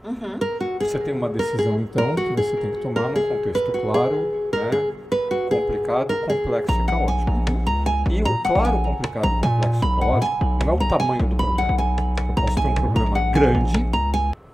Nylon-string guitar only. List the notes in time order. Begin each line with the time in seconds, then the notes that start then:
0.41 A#4
0.60 F#4
0.80 G#4
1.39 A#4
1.59 G#4
1.98 A#4
2.17 F#4
2.37 G#4
2.96 A#4
3.16 G#4
3.55 B4
3.74 F#4
3.94 G#4
4.53 A#4
4.72 G#4
5.12 B4
5.31 F#4
5.51 G#4
6.09 A#4
6.30 G#4
6.69 A#5
6.88 F#5
7.08 G#5
7.67 A#5
7.86 G#5
8.25 A#5
8.45 F#5
8.65 G#5
9.23 A#5
9.43 G#5
9.82 B5
10.01 F#5
10.22 G#5
10.80 A#5
11.00 G#5
11.39 B5
11.58 F#5
11.78 G#5
12.37 A#5
12.57 G#5
12.96 A#5
13.15 F#5
13.35 G#5
13.93 A#5
14.14 G#5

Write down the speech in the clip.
Uhum. Você tem uma decisão, então, que você tem que tomar num contexto claro, né, complicado, complexo e caótico. Uhum. E o claro, complicado, complexo e caótico não é o tamanho do problema. Eu posso ter um problema grande,